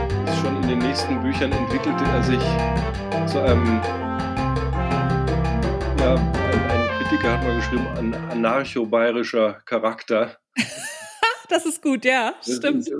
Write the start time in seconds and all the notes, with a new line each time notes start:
Already playing: G3 G4 G5
0.10 G2 C3 C4, cowbell, low agogo
0.27 E3 E4 E5, cowbell, high conga, low agogo, claves
0.44 G3 G4 G5, cowbell, high conga
0.62 F2 D3, cowbell, high conga, low timbale, low agogo
0.67 D4
0.80 F4 F5 F6, cowbell, high conga, low agogo
0.98 C3, cowbell, high conga, low agogo, claves
1.03 C4
1.16 A3 A4 A5, high conga
1.34 cowbell, high conga, low timbale, low agogo
1.51 A2 C4 C5 C6, cowbell, high conga, low conga, low agogo, claves
1.70 A2 A3, cowbell, high conga, low conga
1.87 C3 F3 C4 F4 F5, high conga, low agogo
2.05 C2, cowbell, high conga, low timbale, low agogo, claves
2.22 G3 G4 G5, cowbell, high conga
2.41 A#2 E3 A#3 E4 E5, cowbell, high conga, low agogo
2.59 cowbell, high conga, low agogo, claves
2.76 A2 G3 G4 G5, cowbell, high conga, low timbale
2.80 A3
2.94 G2 G3, cowbell, low agogo
3.12 E3 E4 E5, cowbell, high conga, low agogo, claves
3.30 G3 G4 G5, cowbell, high conga
3.47 F2 D3 D4, cowbell, high conga, low timbale, low agogo
3.65 F4 F5 F6, cowbell, low agogo
3.82 C3 C4, cowbell, high conga, low agogo, claves
4.01 A3 A4 A5, high conga
4.19 cowbell, high conga, low timbale, low agogo
4.37 C2 C4 C5 C6, cowbell, high conga, low conga, low agogo, claves
4.55 A2 A3, cowbell, high conga, low conga
4.73 C3 F3 C4 F4 F5, high conga, low agogo
4.91 C2, cowbell, high conga, low timbale, low agogo, claves
5.09 G3 G4 G5, cowbell, high conga
5.27 A#2 E3 A#3 E4 E5, cowbell, low agogo
5.44 cowbell, high conga, low agogo, claves
5.63 G2 G3 G4 G5, cowbell, high conga, high timbale
5.80 C2 E3 E4, cowbell, high timbale, low agogo
5.98 E3 E4 E5, cowbell, high bongo, high conga, high timbale, low agogo, claves
6.09 high conga
6.17 G3 G4 G5, cowbell
6.21 high conga
6.33 F2 G4, cowbell, low bongo, low conga, low timbale, low agogo
6.45 low conga
6.52 F4 F5 F6, cowbell, low bongo, low timbale, low agogo
6.57 low conga
6.69 F2 D5, cowbell, high conga, low agogo, claves
6.87 A3 A4 C5, high conga
7.05 cowbell, high conga, low timbale, low agogo
7.22 C2 F3 F4 F5, cowbell, high conga, low conga, low agogo, claves
7.42 C5, cowbell
7.59 A3 A4 C5, high conga, low agogo
7.76 C2 A3 A4 C5, cowbell, high conga, low timbale, low agogo, claves
7.94 A#4, cowbell, high conga
8.13 E3 E4 E5, cowbell, low agogo
8.29 cowbell, high conga, low agogo, claves
8.47 E3 E4 E5, cowbell, high conga, low timbale
8.65 G2, cowbell, low agogo
8.83 G3 G4 A#4, cowbell, high conga, low agogo, claves
9.02 G3 G4 A#4, cowbell, high conga
9.19 C2, cowbell, high conga, low timbale, low agogo
9.37 E3 E4 E5, cowbell, high conga, low agogo